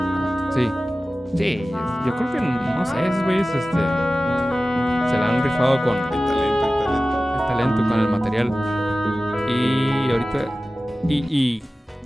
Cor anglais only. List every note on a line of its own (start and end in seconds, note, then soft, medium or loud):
0.00 0.85 D#4 soft
1.72 2.12 A3 soft
2.10 2.96 B3 soft
2.95 3.72 E4 soft
3.73 4.53 C#4 soft
4.51 6.10 B3 soft
6.11 6.87 G#4 medium
6.86 7.64 F#4 soft
7.63 8.17 D#4 soft
8.47 9.35 D#4 soft
9.34 10.62 E4 soft